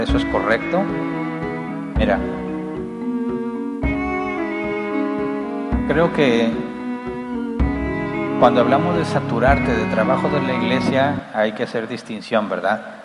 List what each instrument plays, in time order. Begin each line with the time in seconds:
0.08 viola E3, cello C#4, marimba C#4, frame drum
0.20 cello E4
0.34 marimba F#4
0.59 cello D#4, marimba E4
0.73 cello C#4
0.88 marimba G#4, frame drum
1.13 cello B3, marimba D#4
1.40 cello B3, marimba G#4, frame drum
1.67 cello G#3, marimba C#4
1.93 viola D#3, cello F#3, marimba B3, frame drum
2.21 marimba F#4
2.48 marimba D#4
2.75 viola A#3, marimba F#4, frame drum
3.02 marimba B3
3.29 marimba F#4, frame drum
3.55 marimba C#4
3.82 viola G#3, marimba C#4, cello D#4, frame drum
3.95 cello F#4
4.10 marimba F#4
4.36 marimba E4, cello E4
4.51 cello D#4
4.64 marimba G#4, frame drum
4.91 cello C#4, marimba D#4
5.17 cello C#4, marimba G#4, frame drum
5.44 cello A#3, marimba C#4
5.71 cello G#3, viola B3, marimba B3, frame drum
6.00 marimba F#4
6.26 marimba D#4
6.52 viola B3, marimba F#4, frame drum
6.80 marimba B3
7.06 marimba F#4, frame drum
7.33 viola A#3, marimba C#4, frame drum
7.59 ambient pad G#2 C#3 E3 B3, viola G#3, cello B3, marimba C#4, frame drum
7.76 cello E4
7.86 marimba F#4
8.14 cello D#4, marimba E4
8.27 cello C#4
8.41 marimba G#4, frame drum
8.66 cello B3, marimba D#4
8.93 marimba G#4, frame drum
9.21 marimba C#4
9.47 ambient pad F#3, viola F#3, marimba B3, cello D#4, frame drum
9.64 cello G#4
9.74 marimba F#4
10.01 marimba D#4, cello F#4
10.17 cello E4
10.28 marimba F#4, frame drum
10.55 marimba B3, cello D#4
10.82 marimba F#4, frame drum
11.09 marimba C#4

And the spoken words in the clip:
¿eso es correcto? Mira, creo que cuando hablamos de saturarte de trabajo de la iglesia hay que hacer distinción, ¿verdad?